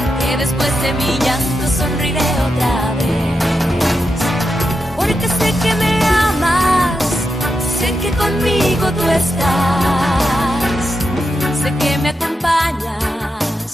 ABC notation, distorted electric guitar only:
X:1
M:4/4
L:1/16
Q:"Swing" 1/4=59
K:Clyd
V:1 name="Distorted electric guitar" clef=bass
[C,C]6 [E,,E,]3 [B,,B,] [C,C]2 [E,,E,]2 [=F,,=F,]2 | [E,,E,]2 E,,2 [=F,,=F,]4 [E,,E,]3 E,, [B,,B,]4 | [E,,E,]4 [=F,,=F,]4 [^A,,^A,]4 [D,D]4 |]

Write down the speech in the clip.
Que después de mi llanto sonriré otra vez. Porque sé que me amas, sé que conmigo tú estás, sé que me acompañas